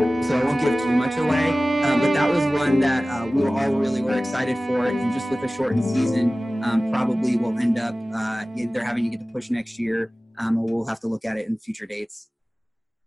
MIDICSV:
0, 0, Header, 1, 3, 480
1, 0, Start_track
1, 0, Key_signature, 0, "minor"
1, 0, Tempo, 661521
1, 930, Time_signature, 3, 2, 24, 8
1, 1419, Tempo, 710059
1, 2859, Tempo, 778210
1, 3339, Tempo, 837989
1, 4299, Tempo, 816327
1, 6960, End_track
2, 0, Start_track
2, 0, Title_t, "Cello"
2, 0, Program_c, 0, 42
2, 0, Note_on_c, 0, 59, 67
2, 945, Note_on_c, 0, 62, 81
2, 956, Note_off_c, 0, 59, 0
2, 1892, Note_on_c, 0, 60, 59
2, 1902, Note_off_c, 0, 62, 0
2, 2367, Note_off_c, 0, 60, 0
2, 2373, Note_on_c, 0, 57, 64
2, 2871, Note_on_c, 0, 59, 47
2, 2880, Note_off_c, 0, 57, 0
2, 3823, Note_off_c, 0, 59, 0
2, 3827, Note_on_c, 0, 57, 49
2, 5768, Note_off_c, 0, 57, 0
2, 6960, End_track
3, 0, Start_track
3, 0, Title_t, "Felt piano"
3, 0, Program_c, 1, 0
3, 0, Control_c, 1, 64, 127
3, 0, Note_on_c, 1, 40, 44
3, 0, Note_on_c, 1, 59, 35
3, 0, Note_on_c, 1, 69, 37
3, 1, Note_on_c, 1, 64, 34
3, 428, Note_off_c, 1, 59, 0
3, 428, Note_off_c, 1, 69, 0
3, 431, Note_off_c, 1, 64, 0
3, 458, Note_on_c, 1, 59, 37
3, 460, Note_on_c, 1, 64, 33
3, 462, Note_on_c, 1, 69, 42
3, 905, Note_off_c, 1, 59, 0
3, 906, Note_off_c, 1, 64, 0
3, 908, Note_off_c, 1, 69, 0
3, 934, Note_on_c, 1, 41, 49
3, 944, Control_c, 1, 64, 0
3, 951, Note_off_c, 1, 40, 0
3, 1046, Control_c, 1, 64, 127
3, 1406, Note_off_c, 1, 41, 0
3, 1426, Note_on_c, 1, 60, 32
3, 1427, Note_on_c, 1, 55, 36
3, 1430, Note_on_c, 1, 67, 41
3, 1863, Note_off_c, 1, 55, 0
3, 1863, Note_off_c, 1, 60, 0
3, 1865, Note_off_c, 1, 67, 0
3, 1894, Note_on_c, 1, 55, 36
3, 1894, Note_on_c, 1, 67, 37
3, 1898, Note_on_c, 1, 60, 35
3, 2341, Note_off_c, 1, 55, 0
3, 2341, Note_off_c, 1, 67, 0
3, 2343, Note_off_c, 1, 60, 0
3, 2366, Note_on_c, 1, 43, 44
3, 2378, Control_c, 1, 64, 0
3, 2491, Control_c, 1, 64, 127
3, 2845, Note_off_c, 1, 43, 0
3, 2856, Note_on_c, 1, 55, 27
3, 2859, Note_on_c, 1, 67, 33
3, 2861, Note_on_c, 1, 59, 29
3, 3313, Note_off_c, 1, 55, 0
3, 3314, Note_off_c, 1, 67, 0
3, 3315, Note_off_c, 1, 59, 0
3, 3331, Note_on_c, 1, 55, 24
3, 3336, Note_on_c, 1, 67, 26
3, 3337, Note_on_c, 1, 59, 25
3, 3797, Note_off_c, 1, 55, 0
3, 3799, Note_off_c, 1, 67, 0
3, 3800, Note_off_c, 1, 59, 0
3, 3821, Note_on_c, 1, 45, 29
3, 3838, Control_c, 1, 64, 0
3, 3860, Note_on_c, 1, 55, 29
3, 3899, Note_on_c, 1, 57, 29
3, 3940, Note_on_c, 1, 60, 28
3, 3947, Control_c, 1, 64, 127
3, 3980, Note_on_c, 1, 64, 28
3, 4022, Note_on_c, 1, 72, 28
3, 5762, Note_off_c, 1, 45, 0
3, 5803, Note_off_c, 1, 55, 0
3, 5843, Note_off_c, 1, 57, 0
3, 5885, Note_off_c, 1, 60, 0
3, 5926, Note_off_c, 1, 64, 0
3, 5969, Note_off_c, 1, 72, 0
3, 6711, Control_c, 1, 64, 0
3, 6960, End_track
0, 0, End_of_file